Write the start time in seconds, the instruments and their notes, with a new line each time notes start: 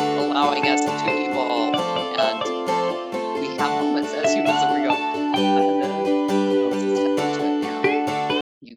Already playing: twelve-string acoustic guitar D3 A3 D4 F#4
0.00 twelve-string acoustic guitar A4
0.20 twelve-string acoustic guitar D4 F#4 A4
0.42 twelve-string acoustic guitar A3 D4 F#4 A4
0.63 twelve-string acoustic guitar D4 F#4 A4, clean electric guitar A4
0.86 twelve-string acoustic guitar D3 A3 D4 F#4 A4
1.08 twelve-string acoustic guitar F#4 A4, clean electric guitar C5
1.12 twelve-string acoustic guitar D4
1.31 twelve-string acoustic guitar A3 D4 F#4 A4
1.55 twelve-string acoustic guitar D4 F#4 A4
1.74 twelve-string acoustic guitar F3 A3, clean electric guitar D5
1.78 twelve-string acoustic guitar C4 F4 A4
1.96 twelve-string acoustic guitar F4 A4, clean electric guitar D5
2.01 twelve-string acoustic guitar C4
2.18 twelve-string acoustic guitar A3 C4, clean electric guitar E5
2.23 twelve-string acoustic guitar F4 A4
2.41 twelve-string acoustic guitar A4, clean electric guitar D5
2.46 twelve-string acoustic guitar C4 F4
2.66 twelve-string acoustic guitar F3 A3 C4 F4 A4
2.89 twelve-string acoustic guitar C4 F4 A4
3.12 twelve-string acoustic guitar A3 C4 F4 A4
3.35 twelve-string acoustic guitar C4 F4 A4
3.58 twelve-string acoustic guitar D3 A3 D4 F#4 A4
3.79 twelve-string acoustic guitar D4 F#4 A4
4.02 twelve-string acoustic guitar A3 D4 F#4 A4
4.24 twelve-string acoustic guitar D4 F#4 A4, clean electric guitar E5
4.45 twelve-string acoustic guitar D3 A3 D4 F#4 A4, clean electric guitar F#5
4.69 twelve-string acoustic guitar D4 F#4 A4
4.90 twelve-string acoustic guitar A3 D4 F#4 A4, clean electric guitar A5
5.14 twelve-string acoustic guitar D4 F#4 A4
5.34 twelve-string acoustic guitar G3 D4 G4 B4, clean electric guitar G5
5.59 twelve-string acoustic guitar D4 G4 B4
5.82 twelve-string acoustic guitar G3 D4 G4 B4
6.05 twelve-string acoustic guitar D4 G4 B4
6.28 twelve-string acoustic guitar G3 D4 G4 B4
6.50 twelve-string acoustic guitar D4 G4 B4
6.71 twelve-string acoustic guitar G3 D4 G4 B4
6.95 twelve-string acoustic guitar D4 G4 B4
7.17 twelve-string acoustic guitar D3 A3 D4 F#4 A4
7.39 twelve-string acoustic guitar D4 F#4 A4
7.62 twelve-string acoustic guitar A3 D4 F#4 A4
7.84 twelve-string acoustic guitar D4 F#4 A4, clean electric guitar A4
8.07 twelve-string acoustic guitar D3 A3 D4 F#4 A4
8.29 twelve-string acoustic guitar D4 F#4 A4, clean electric guitar C5